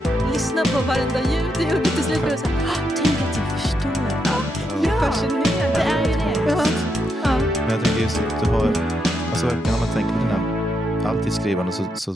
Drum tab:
CC |----------------|----------------|----------------|----------------|
HH |xxxxxxxxxxxxxxxx|xxxxxxxxxxxxxxxx|xxxxxxxxxxxxxxxx|xxxxxxxxxxxxxxxx|
SD |----o-------o---|----o-------o---|----o-------o---|----o-------o---|
T2 |-o---o----------|-----o----------|-o---o----------|-o---o----------|
BD |o-------o-------|o-------o-------|o-------o-------|o-------o-------|

CC |x---------------|
HH |----------------|
SD |----------------|
T2 |----------------|
BD |o---------------|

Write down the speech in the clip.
lyssnade på varenda ljud du gjorde. Till slut blev det så här, "Ah, tänk att jag förstår allt. Ja. Det är fascinerande. ja, det är är ju rätt det. Ja. Men jag tänker just du har, alltså verkligen om man tänker på dina, alltid skrivande så, så,